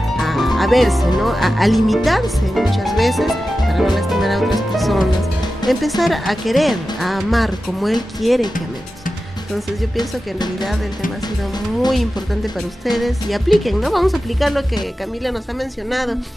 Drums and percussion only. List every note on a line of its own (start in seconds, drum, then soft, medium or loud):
0.18 snare medium
0.18 hi-hat pedal medium
0.38 snare soft
0.49 brush sweep soft
0.49 snare medium
0.68 kick medium
0.80 snare medium
0.80 hi-hat pedal medium
1.00 snare soft
1.11 brush sweep medium
1.11 snare soft
1.41 snare medium
1.41 hi-hat pedal medium
1.73 brush sweep medium
1.73 snare medium
2.03 snare medium
2.03 hi-hat pedal medium
2.23 snare soft
2.35 brush sweep medium
2.35 snare soft
2.66 snare medium
2.66 hi-hat pedal medium
2.86 snare soft
2.97 brush sweep soft
2.97 snare medium
3.28 snare medium
3.28 hi-hat pedal medium
3.46 snare soft
3.58 brush sweep soft
3.58 snare medium
3.89 snare medium
3.89 hi-hat pedal medium
4.09 snare soft
4.20 brush sweep medium
4.20 snare medium
4.51 snare medium
4.51 hi-hat pedal medium
4.70 snare soft
4.81 high tom medium
5.00 high tom medium
5.12 snare medium
5.12 hi-hat pedal medium
5.31 kick medium
5.31 crash medium
5.43 snare loud
5.62 snare medium
5.75 snare soft
5.75 hi-hat pedal medium
5.94 snare loud
6.06 high tom loud
6.25 high tom loud
6.37 snare soft
6.37 hi-hat pedal medium
6.56 high tom medium
6.68 snare loud
6.88 snare loud
7.00 snare soft
7.00 hi-hat pedal medium
7.20 floor tom loud
7.31 kick medium
7.51 snare soft
7.63 hi-hat pedal medium
7.94 snare loud
8.14 snare soft
8.24 hi-hat pedal medium
8.43 snare loud
8.55 high tom loud
8.74 snare soft
8.86 hi-hat pedal medium
9.05 high tom loud
9.17 floor tom loud
9.36 snare soft
9.48 hi-hat pedal medium
9.67 floor tom loud
9.79 kick medium
9.99 snare loud
10.10 hi-hat pedal medium
10.40 snare loud
10.60 snare loud
10.72 kick medium
10.72 hi-hat pedal medium
10.91 snare soft
11.03 high tom loud
11.23 snare loud
11.34 kick medium
11.34 hi-hat pedal medium
11.53 snare medium
11.64 floor tom loud
11.84 snare medium
11.95 kick medium
11.95 hi-hat pedal medium
12.15 snare soft
12.27 kick medium
12.47 snare soft
12.58 hi-hat pedal medium
12.90 snare loud
13.09 kick medium
13.21 snare medium
13.21 hi-hat pedal medium
13.40 kick medium
13.53 high tom loud
13.71 kick medium
13.84 hi-hat pedal medium
13.84 high tom soft
14.02 kick medium
14.15 floor tom loud
14.34 kick medium
14.46 snare soft
14.46 hi-hat pedal medium
14.64 kick medium
14.76 snare loud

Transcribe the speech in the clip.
a, verse, ¿no? A limitarse muchas veces para no lastimar a otras personas, empezar a querer, a amar como Él quiere que amemos. Entonces yo pienso que en realidad el tema ha sido muy importante para ustedes y apliquen, ¿no? Vamos a aplicar lo que Camila nos ha mencionado